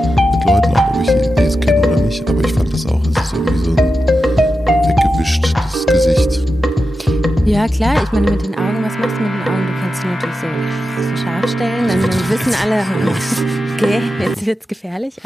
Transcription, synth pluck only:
0.00 0.18 F5 loud
0.18 0.45 G5 loud
0.48 0.76 F5 loud
0.78 1.09 G5 loud
1.08 1.39 C5 medium
1.38 1.51 D5 loud
1.68 2.24 D5 medium
3.78 4.08 D#5 loud
4.08 4.38 C5 medium
4.38 4.69 D#5 medium
4.68 4.96 F5 loud
4.98 5.54 G5 loud
5.88 7.94 C5 loud

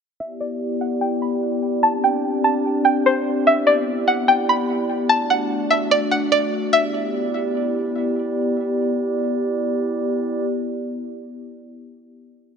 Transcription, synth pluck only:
0.20 0.38 E5 loud
0.40 0.79 D5 medium
0.81 0.99 F#5 medium
1.01 1.19 G5 medium
1.22 1.79 B5 medium
1.83 2.01 A5 loud
2.04 2.42 G5 medium
2.44 2.83 A5 medium
2.85 3.03 G5 medium
3.06 3.44 C5 medium
3.47 3.65 E5 loud
3.67 4.05 D5 medium
4.08 4.26 F#5 medium
4.28 4.46 G5 medium
4.49 5.06 B5 medium
5.09 5.28 A5 loud
5.30 5.69 F#5 medium
5.71 5.89 E5 medium
5.91 6.09 D5 medium
6.11 6.30 F#5 medium
6.32 6.70 D5 medium
6.73 7.91 E5 medium

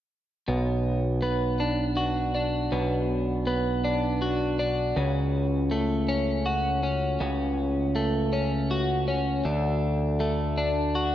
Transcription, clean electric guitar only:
0.48 2.35 B2 soft
1.22 3.09 B3 soft
1.60 2.33 D4 medium
1.97 4.21 F#4 medium
2.35 3.83 D4 soft
2.72 4.59 B2 medium
3.47 4.96 B3 medium
3.85 4.58 D4 soft
4.22 6.45 F#4 medium
4.59 4.97 D4 soft
4.96 6.83 C#3 medium
5.71 7.95 A3 medium
6.09 6.82 C#4 medium
6.46 8.70 F#4 medium
6.83 8.32 C#4 soft
7.20 9.08 C#3 medium
7.96 10.20 A3 soft
8.33 9.07 C#4 soft
8.71 10.95 F#4 medium
9.08 9.45 C#4 soft
9.45 11.15 D3 medium
10.20 11.15 A3 soft
10.58 11.15 D4 medium
10.95 11.15 F#4 medium

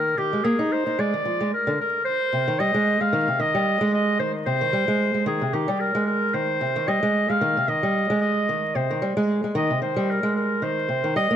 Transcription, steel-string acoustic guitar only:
0.00 0.17 D#3 medium
0.18 0.31 D#3 medium
0.33 0.44 G#3 medium
0.44 0.58 A#3 loud
0.59 0.85 D#4 loud
0.86 0.97 D#4 medium
0.99 1.13 G#3 medium
1.14 1.24 D#3 medium
1.25 1.39 F3 medium
1.41 1.51 G#3 medium
1.67 1.78 D3 loud
2.33 2.46 C3 medium
2.48 2.58 D#3 medium
2.60 2.73 G3 medium
2.74 3.00 G#3 loud
3.01 3.11 G#3 medium
3.13 3.27 D#3 loud
3.28 3.38 C3 medium
3.39 3.53 D#3 medium
3.55 3.80 G3 loud
3.81 4.19 G#3 loud
4.19 4.45 D#3 medium
4.46 4.60 C3 medium
4.61 4.72 D#3 medium
4.73 4.87 G3 loud
4.88 5.13 G#3 loud
5.14 5.25 G#3 medium
5.26 5.41 D#3 medium
5.41 5.52 C3 medium
5.53 5.67 D#3 medium
5.68 5.94 G3 loud
5.95 6.33 G#3 loud
6.34 6.60 D#3 medium
6.61 6.74 C3 medium
6.76 6.87 D#3 medium
6.88 7.01 G3 loud
7.03 7.28 G#3 loud
7.30 7.40 G#3 medium
7.41 7.56 D#3 loud
7.57 7.67 C3 medium
7.68 7.82 D#3 medium
7.83 8.08 G3 loud
8.10 8.47 G#3 loud
8.49 8.74 D#3 medium
8.75 8.89 C3 medium
8.91 9.01 D#3 medium
9.02 9.16 G3 loud
9.17 9.42 G#3 loud
9.44 9.54 G#3 medium
9.55 9.70 D#3 loud
9.70 9.81 C3 medium
9.82 9.96 D#3 medium
9.96 10.22 G3 loud
10.23 10.61 G#3 loud
10.62 10.88 D#3 medium
10.89 11.03 C3 medium
11.04 11.15 D#3 medium
11.16 11.30 G3 loud
11.31 11.35 A#3 loud

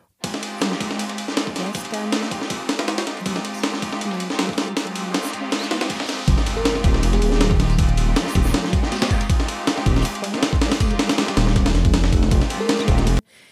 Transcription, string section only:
0.24 1.26 G#3 medium
0.24 1.26 C4 medium
0.24 1.26 D#4 medium
0.24 1.26 F4 medium
0.24 1.26 G4 medium
1.28 1.54 G#3 medium
1.28 1.54 C4 medium
1.28 1.54 D#4 medium
1.28 1.54 F4 medium
1.28 1.54 G4 medium
1.56 1.73 G#3 medium
1.56 1.73 C4 medium
1.56 1.73 D#4 medium
1.56 1.73 F4 medium
1.56 1.73 G4 medium
1.74 2.77 G#3 medium
1.74 2.77 C4 medium
1.74 2.77 D#4 medium
1.74 2.77 F4 medium
1.74 2.77 G4 medium
2.79 3.05 G#3 medium
2.79 3.05 C4 medium
2.79 3.05 D#4 medium
2.79 3.05 F4 medium
2.79 3.05 G4 medium
3.06 3.23 G#3 medium
3.06 3.24 C4 medium
3.06 3.24 D#4 medium
3.06 3.24 F4 medium
3.06 3.24 G4 medium
3.26 4.28 G#3 medium
3.26 4.28 C4 medium
3.26 4.28 D#4 medium
3.26 4.28 F4 medium
3.26 4.28 G4 loud
4.30 4.56 G#3 medium
4.30 4.56 C4 medium
4.30 4.56 D#4 medium
4.30 4.56 F4 medium
4.30 4.56 G4 medium
4.58 4.75 G#3 medium
4.58 4.75 C4 medium
4.58 4.75 D#4 medium
4.58 4.75 F4 medium
4.58 4.75 G4 medium
4.77 5.79 G#3 medium
4.77 5.79 C4 medium
4.77 5.79 D#4 medium
4.77 5.79 F4 medium
4.77 5.79 G4 loud
5.81 6.07 G#3 medium
5.81 6.07 C4 medium
5.81 6.07 D#4 medium
5.81 6.07 F4 medium
5.81 6.07 G4 medium
6.09 6.26 G#3 medium
6.09 6.26 C4 medium
6.09 6.26 D#4 medium
6.09 6.26 F4 medium
6.09 6.26 G4 medium
6.28 7.30 G#3 medium
6.28 7.30 C4 medium
6.28 7.30 D#4 medium
6.28 7.30 F4 medium
6.28 7.30 G4 loud
7.32 7.58 G#3 medium
7.32 7.58 C4 medium
7.32 7.58 D#4 medium
7.32 7.58 F4 medium
7.32 7.58 G4 loud
7.60 7.77 G#3 medium
7.60 7.77 C4 medium
7.60 7.77 D#4 medium
7.60 7.77 F4 medium
7.60 7.77 G4 medium
7.79 8.81 G#3 loud
7.79 8.81 C4 medium
7.79 8.81 D#4 medium
7.79 8.81 F4 medium
7.79 8.81 G4 loud
8.83 9.09 G#3 medium
8.83 9.09 C4 medium
8.83 9.09 D#4 medium
8.83 9.09 F4 medium
8.83 9.09 G4 medium
9.11 9.28 G#3 medium
9.11 9.28 C4 medium
9.11 9.28 D#4 medium
9.11 9.28 F4 medium
9.11 9.28 G4 medium
9.29 10.32 G#3 medium
9.29 10.31 C4 medium
9.29 10.32 D#4 medium
9.29 10.32 F4 medium
9.29 10.32 G4 loud
10.34 10.59 G#3 medium
10.34 10.59 C4 medium
10.34 10.59 D#4 medium
10.34 10.59 F4 medium
10.34 10.59 G4 medium
10.61 10.78 G#3 medium
10.61 10.78 C4 medium
10.61 10.78 D#4 medium
10.61 10.78 F4 medium
10.61 10.78 G4 medium
10.80 11.82 G#3 loud
10.80 11.82 C4 medium
10.80 11.82 D#4 medium
10.80 11.82 F4 medium
10.80 11.82 G4 loud
12.31 13.19 G#3 medium
12.31 13.19 C4 medium
12.31 13.19 D#4 medium
12.31 13.19 F4 medium
12.31 13.19 G4 loud

